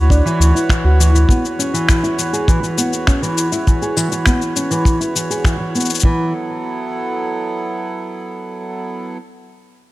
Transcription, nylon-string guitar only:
0, 0, Header, 1, 2, 480
1, 0, Start_track
1, 0, Key_signature, 3, "minor"
1, 0, Tempo, 594059
1, 1042, Time_signature, 4, 2, 24, 8
1, 8014, End_track
2, 0, Start_track
2, 0, Title_t, "Nylon-string guitar"
2, 0, Program_c, 0, 24
2, 84, Note_on_c, 0, 62, 75
2, 191, Note_off_c, 0, 62, 0
2, 205, Note_on_c, 0, 52, 97
2, 431, Note_off_c, 0, 52, 0
2, 445, Note_on_c, 0, 64, 64
2, 551, Note_off_c, 0, 64, 0
2, 564, Note_on_c, 0, 52, 66
2, 671, Note_off_c, 0, 52, 0
2, 685, Note_on_c, 0, 66, 71
2, 797, Note_off_c, 0, 66, 0
2, 804, Note_on_c, 0, 52, 91
2, 911, Note_off_c, 0, 52, 0
2, 924, Note_on_c, 0, 52, 72
2, 1031, Note_off_c, 0, 52, 0
2, 1045, Note_on_c, 0, 59, 75
2, 1157, Note_off_c, 0, 59, 0
2, 1284, Note_on_c, 0, 61, 67
2, 1391, Note_off_c, 0, 61, 0
2, 1403, Note_on_c, 0, 52, 87
2, 1631, Note_off_c, 0, 52, 0
2, 1644, Note_on_c, 0, 64, 67
2, 1751, Note_off_c, 0, 64, 0
2, 1765, Note_on_c, 0, 52, 67
2, 1871, Note_off_c, 0, 52, 0
2, 1883, Note_on_c, 0, 68, 71
2, 1996, Note_off_c, 0, 68, 0
2, 2006, Note_on_c, 0, 52, 87
2, 2112, Note_off_c, 0, 52, 0
2, 2123, Note_on_c, 0, 52, 73
2, 2230, Note_off_c, 0, 52, 0
2, 2244, Note_on_c, 0, 59, 67
2, 2357, Note_off_c, 0, 59, 0
2, 2484, Note_on_c, 0, 61, 67
2, 2591, Note_off_c, 0, 61, 0
2, 2604, Note_on_c, 0, 52, 83
2, 2831, Note_off_c, 0, 52, 0
2, 2844, Note_on_c, 0, 64, 67
2, 2951, Note_off_c, 0, 64, 0
2, 2964, Note_on_c, 0, 52, 70
2, 3071, Note_off_c, 0, 52, 0
2, 3087, Note_on_c, 0, 68, 63
2, 3198, Note_off_c, 0, 68, 0
2, 3205, Note_on_c, 0, 52, 89
2, 3311, Note_off_c, 0, 52, 0
2, 3327, Note_on_c, 0, 52, 68
2, 3432, Note_off_c, 0, 52, 0
2, 3444, Note_on_c, 0, 59, 72
2, 3557, Note_off_c, 0, 59, 0
2, 3684, Note_on_c, 0, 61, 62
2, 3791, Note_off_c, 0, 61, 0
2, 3804, Note_on_c, 0, 52, 91
2, 4031, Note_off_c, 0, 52, 0
2, 4044, Note_on_c, 0, 64, 64
2, 4151, Note_off_c, 0, 64, 0
2, 4165, Note_on_c, 0, 52, 63
2, 4271, Note_off_c, 0, 52, 0
2, 4285, Note_on_c, 0, 68, 56
2, 4397, Note_off_c, 0, 68, 0
2, 4406, Note_on_c, 0, 52, 74
2, 4512, Note_off_c, 0, 52, 0
2, 4525, Note_on_c, 0, 52, 62
2, 4631, Note_off_c, 0, 52, 0
2, 4644, Note_on_c, 0, 59, 58
2, 4757, Note_off_c, 0, 59, 0
2, 4887, Note_on_c, 0, 52, 79
2, 5108, Note_off_c, 0, 52, 0
2, 8014, End_track
0, 0, End_of_file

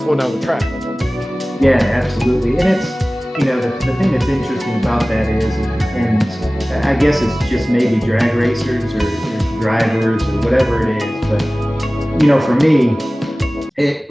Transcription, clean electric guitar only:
0, 0, Header, 1, 2, 480
1, 0, Start_track
1, 0, Tempo, 800000
1, 602, Time_signature, 4, 2, 24, 8
1, 8216, End_track
2, 0, Start_track
2, 0, Title_t, "Clean electric guitar"
2, 0, Program_c, 0, 27
2, 0, Note_on_c, 0, 71, 104
2, 341, Note_off_c, 0, 71, 0
2, 370, Note_on_c, 0, 76, 97
2, 604, Note_off_c, 0, 76, 0
2, 606, Note_on_c, 0, 74, 110
2, 1089, Note_on_c, 0, 71, 93
2, 1098, Note_off_c, 0, 74, 0
2, 1153, Note_off_c, 0, 71, 0
2, 1328, Note_on_c, 0, 80, 96
2, 1392, Note_off_c, 0, 80, 0
2, 1571, Note_on_c, 0, 78, 112
2, 2008, Note_off_c, 0, 78, 0
2, 2010, Note_on_c, 0, 76, 78
2, 2045, Note_off_c, 0, 76, 0
2, 2049, Note_on_c, 0, 74, 106
2, 2292, Note_off_c, 0, 74, 0
2, 2294, Note_on_c, 0, 73, 97
2, 2528, Note_off_c, 0, 73, 0
2, 2530, Note_on_c, 0, 71, 110
2, 2768, Note_on_c, 0, 69, 96
2, 2773, Note_off_c, 0, 71, 0
2, 3000, Note_off_c, 0, 69, 0
2, 3003, Note_on_c, 0, 68, 99
2, 3485, Note_off_c, 0, 68, 0
2, 3487, Note_on_c, 0, 66, 94
2, 4207, Note_on_c, 0, 64, 90
2, 4226, Note_off_c, 0, 66, 0
2, 4428, Note_off_c, 0, 64, 0
2, 4448, Note_on_c, 0, 68, 97
2, 4901, Note_off_c, 0, 68, 0
2, 4930, Note_on_c, 0, 73, 95
2, 5399, Note_off_c, 0, 73, 0
2, 5401, Note_on_c, 0, 71, 96
2, 5888, Note_off_c, 0, 71, 0
2, 5890, Note_on_c, 0, 68, 91
2, 6232, Note_off_c, 0, 68, 0
2, 6362, Note_on_c, 0, 71, 94
2, 6585, Note_off_c, 0, 71, 0
2, 6608, Note_on_c, 0, 68, 97
2, 7096, Note_off_c, 0, 68, 0
2, 7098, Note_on_c, 0, 73, 90
2, 7314, Note_off_c, 0, 73, 0
2, 7338, Note_on_c, 0, 71, 108
2, 8026, Note_off_c, 0, 71, 0
2, 8053, Note_on_c, 0, 73, 93
2, 8216, Note_off_c, 0, 73, 0
2, 8216, End_track
0, 0, End_of_file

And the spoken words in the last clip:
going down the track. Yeah, absolutely. And it's, you know, the, the thing that's interesting about that is, and, and I guess it's just maybe drag racers or, or, drivers or whatever it is. But, you know, for me, it